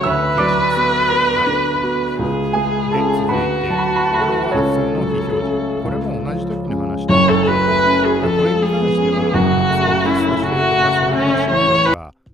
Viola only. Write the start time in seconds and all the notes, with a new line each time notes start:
0.07 B4
2.20 G#4
3.31 F#4
4.54 A4
7.09 C#5
7.28 A4
7.47 B4
8.05 G#4
8.23 A4
8.62 G#4
9.33 F#4
10.06 E4
10.42 F#4
11.14 C#4
11.50 C#5
11.85 B4